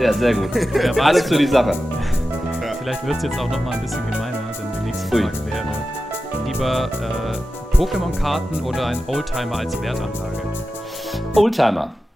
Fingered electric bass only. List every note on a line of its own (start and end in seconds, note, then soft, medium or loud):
0.12 0.45 A1 loud
0.52 0.77 B1 medium
0.83 0.99 B1 medium
1.52 1.68 B1 medium
1.72 2.05 D#2 loud
2.13 2.37 E2 medium
2.43 2.59 E2 medium
3.13 3.29 E2 medium
3.32 3.65 A#1 loud
3.73 3.98 A1 medium
4.03 4.20 A1 medium
4.73 4.89 A1 medium
4.93 5.11 F#2 medium
5.13 5.31 E2 medium
5.33 5.58 D2 medium
5.64 5.80 D2 medium
6.33 6.49 D2 medium
6.54 6.86 A1 medium
6.93 7.18 B1 medium
7.24 7.40 B1 medium
7.93 8.09 B1 medium
8.13 8.45 F#2 loud
8.53 8.78 E2 loud
8.84 9.00 E2 medium
9.54 9.70 E2 medium
9.74 10.06 B1 loud
10.13 10.38 A1 medium
10.44 10.60 A1 medium
11.14 11.30 A1 medium
11.34 11.42 E2 loud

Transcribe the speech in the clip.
Ja, sehr gut. Weiß, Alles für die Sache. Vielleicht wird es jetzt auch noch mal ein bisschen gemeiner, denn die nächste Ui. Frage wäre: Lieber äh, Pokémon-Karten oder ein Oldtimer als Wertanlage? Oldtimer.